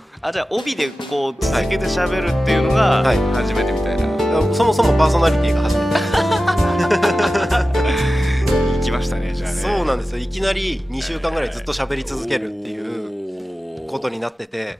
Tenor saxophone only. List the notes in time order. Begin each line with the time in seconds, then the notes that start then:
1.45 G3
1.87 D4
2.30 C4
3.15 B3
3.37 A3
3.59 G3
4.87 G3
5.30 D4
5.74 D4
6.17 E4
6.39 F4